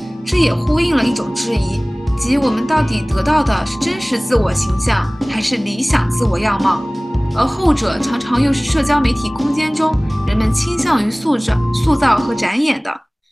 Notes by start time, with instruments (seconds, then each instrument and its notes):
Already playing: tine electric piano C3 G3 A3 B3 E4, string section B3 G4 A5
0.31 double bass A#1, tine electric piano C#3 G#3 A#3 C4 F4, string section G#4 A#4 A#5, vibraphone C6, kick, closed hi-hat
0.67 kick, closed hi-hat
0.84 vibraphone A#5
1.00 tine electric piano C#3 G#3 A#3 C4 F4, snare, closed hi-hat
1.37 closed hi-hat
1.56 double bass G#1, kick
1.73 closed hi-hat
2.07 vibraphone C#6, kick, closed hi-hat
2.25 tine electric piano C#3 G#3 A#3 C4 F4
2.41 saxophone section C#4 F4 G#4, vibraphone C#6, snare, closed hi-hat
2.75 double bass A1, tine electric piano C3 G3 A3 B3 E4, string section B3 G4 A5, saxophone section E4 G4 B4, closed hi-hat
3.08 tine electric piano C3 G3 A3 B3 E4, vibraphone D6, kick, closed hi-hat
3.45 tine electric piano C3 G3 A3 B3 E4, kick, closed hi-hat
3.65 vibraphone C6
3.81 snare, closed hi-hat
4.14 tine electric piano C3 G3 A3 B3 E4, closed hi-hat
4.35 double bass G1, kick
4.50 vibraphone D6, closed hi-hat
4.70 double bass A1, kick
4.86 double bass A1, kick, closed hi-hat
5.04 vibraphone E6, closed hi-hat
5.19 tine electric piano C3 G3 A3 B3 E4, snare, closed hi-hat
5.51 tine electric piano C3 G3 A3 B3 E4
5.55 closed hi-hat
5.89 double bass A#1, tine electric piano C#3 G#3 A#3 C4 F4, string section G#4 A#4 A#5, vibraphone C6, kick, closed hi-hat
6.25 kick, closed hi-hat
6.45 vibraphone A#5
6.58 tine electric piano C#3 G#3 A#3 C4 F4, snare, closed hi-hat
6.95 closed hi-hat
7.14 double bass G#1, kick
7.31 closed hi-hat
7.64 vibraphone C#6, kick, closed hi-hat
7.83 tine electric piano C#3 G#3 A#3 C4 F4, closed hi-hat
7.99 saxophone section C#4 F4 G#4, vibraphone C#6, snare, closed hi-hat
8.33 double bass A1, tine electric piano C3 G3 A3 B3 E4, string section B3 G4 A5, saxophone section E4 G4 B4, closed hi-hat
8.67 tine electric piano C3 G3 A3 B3 E4, vibraphone D6, kick, closed hi-hat
9.03 tine electric piano C3 G3 A3 B3 E4, kick, closed hi-hat
9.23 vibraphone C6
9.39 snare, closed hi-hat
9.72 tine electric piano C3 G3 A3 B3 E4, closed hi-hat
9.93 double bass G1, kick
10.09 vibraphone D6, closed hi-hat
10.28 double bass A1, kick
10.44 double bass A1, kick, closed hi-hat
10.63 vibraphone E6
10.77 tine electric piano C3 G3 A3 B3 E4, snare, closed hi-hat
11.09 tine electric piano C3 G3 A3 B3 E4
11.14 closed hi-hat
11.47 double bass A#1, tine electric piano C#3 G#3 A#3 C4 F4, string section G#4 A#4 A#5, vibraphone C6, kick, closed hi-hat
11.83 kick, closed hi-hat
12.01 vibraphone A#5
12.17 tine electric piano C#3 G#3 A#3 C4 F4, snare, closed hi-hat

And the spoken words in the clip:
这也呼应了一种质疑，即我们到底得到的是真实自我形象，还是理想自我样貌？而后者常常又是社交媒体空间中人们倾向于塑造、塑造和展演的。